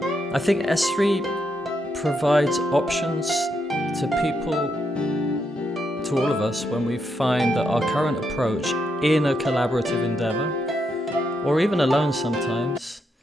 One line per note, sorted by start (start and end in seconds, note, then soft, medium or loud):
0.01 0.41 F3 medium
0.01 0.41 C4 medium
0.01 0.42 F4 medium
0.01 0.42 G4 medium
0.01 0.64 D5 medium
0.42 0.63 F3 medium
0.42 0.63 C4 medium
0.42 0.61 F4 medium
0.42 0.61 G4 medium
0.62 1.04 C4 soft
0.62 1.04 F4 soft
0.62 1.02 G4 soft
0.62 0.82 C5 medium
0.82 1.23 C5 medium
1.04 1.24 C4 soft
1.04 1.24 F4 soft
1.04 1.24 G4 soft
1.24 1.62 F3 medium
1.24 1.64 C4 medium
1.24 1.64 F4 medium
1.24 1.65 G4 medium
1.24 1.67 C5 medium
1.64 1.86 F3 medium
1.64 1.85 C4 medium
1.64 1.84 F4 medium
1.64 1.83 G4 medium
1.64 2.05 E5 medium
1.84 2.26 C4 soft
1.84 2.26 F4 soft
1.84 2.24 G4 soft
2.05 2.49 F5 medium
2.25 2.45 C4 soft
2.25 2.46 F4 soft
2.25 2.46 G4 soft
2.46 2.86 F3 medium
2.46 2.87 C4 medium
2.46 2.88 F4 medium
2.46 2.89 G4 medium
2.46 2.90 C5 medium
2.88 3.09 F3 medium
2.88 3.09 C4 medium
2.88 3.08 F4 medium
2.88 3.07 G4 medium
2.88 3.29 E5 medium
3.08 3.52 C4 soft
3.08 3.51 F4 soft
3.08 3.50 G4 medium
3.29 3.70 F5 medium
3.51 3.72 C4 soft
3.51 3.72 F4 soft
3.51 3.71 G4 soft
3.70 4.13 G2 medium
3.70 4.13 D3 medium
3.70 4.10 F3 medium
3.70 4.11 A#3 medium
3.70 4.12 D4 medium
3.70 4.13 G4 medium
3.70 4.11 G5 medium
4.12 4.33 F3 medium
4.12 4.32 A#3 medium
4.12 4.31 D4 medium
4.12 4.31 G4 medium
4.12 4.52 F5 medium
4.32 4.74 F3 soft
4.32 4.74 A#3 soft
4.32 4.73 D4 soft
4.32 4.72 G4 soft
4.52 5.76 E5 medium
4.73 4.95 F3 soft
4.73 4.95 A#3 soft
4.73 4.95 D4 soft
4.73 4.95 G4 soft
4.95 5.36 G2 medium
4.95 5.37 D3 medium
4.95 5.34 F3 medium
4.95 5.34 A#3 medium
4.95 5.36 D4 medium
4.95 5.37 G4 medium
5.35 5.57 F3 medium
5.35 5.57 A#3 medium
5.35 5.56 D4 medium
5.35 5.55 G4 medium
5.56 5.98 F3 soft
5.56 5.97 A#3 soft
5.56 5.97 D4 soft
5.56 5.96 G4 medium
5.76 6.15 D5 medium
5.97 6.19 F3 soft
5.97 6.19 A#3 soft
5.97 6.19 D4 soft
5.97 6.18 G4 medium
6.17 6.60 A2 medium
6.17 6.60 E3 medium
6.17 6.59 G3 medium
6.17 6.60 C4 medium
6.17 6.60 E4 medium
6.17 6.60 A4 medium
6.17 6.81 E5 medium
6.60 6.80 G3 medium
6.60 6.79 C4 medium
6.60 6.79 E4 medium
6.60 6.77 A4 medium
6.79 7.22 G3 soft
6.79 7.21 C4 soft
6.79 7.21 E4 soft
6.79 7.20 A4 soft
6.79 7.06 D5 medium
7.21 7.42 G3 soft
7.21 7.43 C4 soft
7.21 7.42 E4 soft
7.21 7.42 A4 soft
7.40 7.84 A2 medium
7.40 7.84 E3 medium
7.40 7.82 G3 medium
7.40 7.84 E4 medium
7.40 7.84 A4 medium
7.40 7.84 G5 medium
7.44 7.83 C4 medium
7.81 8.04 G3 medium
7.81 8.03 C4 medium
7.81 8.02 E4 medium
7.81 8.25 C5 medium
7.86 8.02 A4 medium
8.03 8.44 G3 soft
8.03 8.44 C4 soft
8.03 8.42 E4 soft
8.03 8.42 A4 soft
8.22 8.66 D5 medium
8.43 8.62 G3 soft
8.43 8.63 C4 soft
8.43 8.63 E4 soft
8.43 8.64 A4 soft
8.63 9.04 F3 medium
8.63 11.11 G3 medium
8.63 9.04 C4 medium
8.63 9.05 F4 medium
8.63 9.06 G4 medium
8.63 9.49 C5 medium
9.05 9.27 F3 medium
9.05 9.27 C4 medium
9.05 9.26 F4 medium
9.05 9.24 G4 medium
9.26 9.68 C4 soft
9.26 9.67 F4 soft
9.26 9.66 G4 medium
9.45 10.29 C5 soft
9.45 9.89 E5 medium
9.67 9.87 C4 soft
9.67 9.87 F4 soft
9.67 9.88 G4 soft
9.85 10.27 F3 medium
9.85 10.28 C4 medium
9.85 10.29 F4 medium
9.85 10.72 D5 medium
9.89 10.29 F4 medium
9.89 10.30 G4 medium
10.28 10.50 F3 medium
10.28 10.51 C4 medium
10.28 12.35 F4 medium
10.28 10.50 F4 medium
10.28 10.49 G4 medium
10.28 11.93 C5 medium
10.50 10.90 C4 soft
10.50 10.89 F4 soft
10.50 10.88 G4 medium
10.68 11.07 E5 medium
10.89 11.10 C4 soft
10.89 11.11 F4 soft
10.89 11.11 G4 medium
11.07 11.50 F3 medium
11.07 11.50 C4 medium
11.07 11.95 F5 medium
11.12 12.79 G3 medium
11.12 11.51 F4 medium
11.12 11.52 G4 medium
11.51 11.73 F3 soft
11.51 11.73 C4 medium
11.51 11.72 F4 soft
11.51 11.71 G4 medium
11.72 12.14 C4 soft
11.72 12.13 F4 soft
11.72 12.12 G4 medium
11.90 12.75 C5 medium
11.90 12.35 A5 medium
12.13 12.33 C4 soft
12.13 12.32 F4 soft
12.13 12.34 G4 soft
12.33 12.74 F3 medium
12.33 12.74 C4 medium
12.33 12.76 F4 medium
12.33 12.75 F4 medium
12.33 12.76 G4 medium
12.33 12.73 C5 medium
12.75 12.79 F3 medium
12.75 12.79 C4 medium
12.75 12.79 F4 medium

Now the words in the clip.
I think S3 provides options to people, to all of us, when we find that our current approach in a collaborative endeavor, or even alone sometimes,